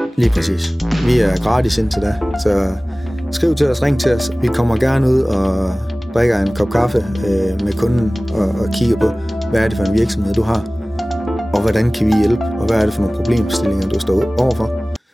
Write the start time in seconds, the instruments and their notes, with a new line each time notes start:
0.23 wobble bass A1, kick, snare, closed hi-hat
0.35 slap bass E2, closed hi-hat
0.64 open hi-hat
0.80 wobble bass A1, closed hi-hat
0.92 snare, closed hi-hat
1.36 closed hi-hat
1.48 wobble bass D2, analog synth pad C4 F4 D5, closed hi-hat, crash, impact
1.93 synth pluck F5, closed hi-hat
2.05 synth pluck F5, closed hi-hat
2.21 tine electric piano C4 E4 F4 A4
2.34 synth pluck F5
2.49 synth pluck F5, closed hi-hat
2.62 closed hi-hat
3.06 closed hi-hat
3.19 closed hi-hat
3.63 closed hi-hat
3.75 closed hi-hat
4.04 synth pluck D5
4.19 synth pluck D5, closed hi-hat
4.32 closed hi-hat
4.48 tine electric piano C4 E4 F4 A4
4.76 closed hi-hat
4.88 closed hi-hat
5.33 closed hi-hat
5.45 closed hi-hat
5.90 closed hi-hat
6.01 wobble bass D2, analog synth pad G3 E4, closed hi-hat
6.46 closed hi-hat
6.59 closed hi-hat
6.74 tine electric piano D4 E4 G4 B4
7.15 closed hi-hat
7.59 closed hi-hat
7.72 closed hi-hat
8.16 closed hi-hat
8.28 analog synth pad E5, closed hi-hat
8.73 closed hi-hat
8.84 closed hi-hat
9.01 tine electric piano D4 E4 G4 B4
9.29 closed hi-hat
9.41 closed hi-hat
9.85 closed hi-hat
9.98 closed hi-hat
10.34 closed hi-hat
10.54 wobble bass D2, analog synth pad C4 F4 D5, closed hi-hat
10.99 synth pluck F5, closed hi-hat
11.11 synth pluck F5, closed hi-hat
11.27 tine electric piano C4 E4 F4 A4
11.39 synth pluck F5
11.56 synth pluck F5, closed hi-hat
11.68 closed hi-hat
12.12 synth pluck G5, closed hi-hat
12.24 closed hi-hat
12.41 synth pluck F5
12.69 closed hi-hat
12.81 closed hi-hat
13.25 closed hi-hat
13.37 closed hi-hat
13.53 tine electric piano C4 E4 F4 A4
13.66 synth pluck D5
13.82 closed hi-hat
13.94 closed hi-hat
14.21 synth pluck A4
14.39 closed hi-hat
14.51 closed hi-hat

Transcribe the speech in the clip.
Lige præcis. Vi er gratis indtil da. Så skriv til os, ring til os. Vi kommer gerne ud og drikker en kop kaffe øh, med kunden og, og kigger på, hvad er det for en virksomhed, du har, og hvordan kan vi hjælpe, og hvad er det for nogle problemstillinger, du står overfor.